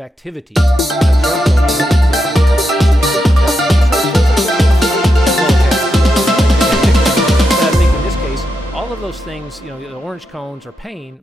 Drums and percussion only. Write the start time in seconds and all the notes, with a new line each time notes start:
0.56 kick, snare, closed hi-hat, tambourine
0.67 closed hi-hat, tambourine
0.79 open hi-hat, tambourine
0.90 closed hi-hat, tambourine
1.01 kick, snare, closed hi-hat, tambourine
1.13 closed hi-hat, tambourine
1.24 open hi-hat, tambourine
1.35 tambourine
1.46 kick, snare, closed hi-hat, tambourine
1.56 closed hi-hat, tambourine
1.68 open hi-hat, tambourine
1.80 closed hi-hat, tambourine
1.91 kick, snare, closed hi-hat, tambourine
2.02 closed hi-hat, tambourine
2.13 open hi-hat, tambourine
2.24 closed hi-hat, tambourine
2.36 kick, snare, closed hi-hat, tambourine
2.47 closed hi-hat, tambourine
2.58 open hi-hat, tambourine
2.69 closed hi-hat, tambourine
2.80 kick, snare, closed hi-hat, tambourine
2.92 closed hi-hat, tambourine
3.03 open hi-hat, tambourine
3.14 closed hi-hat, tambourine
3.25 kick, snare, closed hi-hat, tambourine
3.36 closed hi-hat, tambourine
3.47 open hi-hat, tambourine
3.58 tambourine
3.70 kick, snare, closed hi-hat, tambourine
3.81 closed hi-hat, tambourine
3.93 open hi-hat, tambourine
4.03 tambourine
4.15 kick, snare, closed hi-hat, tambourine
4.26 closed hi-hat, tambourine
4.37 snare, open hi-hat, tambourine
4.48 tambourine
4.59 kick, snare, closed hi-hat, tambourine
4.70 closed hi-hat, tambourine
4.81 snare, open hi-hat, tambourine
4.93 closed hi-hat, tambourine
5.04 kick, snare, closed hi-hat, tambourine
5.16 closed hi-hat, tambourine
5.26 snare, open hi-hat, tambourine
5.38 tambourine
5.49 kick, snare, closed hi-hat, tambourine
5.60 closed hi-hat, tambourine
5.71 snare, open hi-hat, tambourine
5.83 closed hi-hat, tambourine
5.94 kick, snare, closed hi-hat, tambourine
6.05 snare, closed hi-hat, tambourine
6.16 snare, open hi-hat, tambourine
6.27 snare, closed hi-hat, tambourine
6.38 kick, snare, closed hi-hat, tambourine
6.49 snare, closed hi-hat, tambourine
6.61 snare, open hi-hat, tambourine
6.72 snare, tambourine
6.83 kick, snare, closed hi-hat, tambourine
6.94 snare, closed hi-hat, tambourine
7.05 snare, open hi-hat, tambourine
7.17 snare, tambourine
7.28 kick, snare, closed hi-hat, tambourine
7.39 snare, closed hi-hat, tambourine
7.51 snare, open hi-hat, tambourine
7.61 snare, closed hi-hat, tambourine
7.73 kick, open hi-hat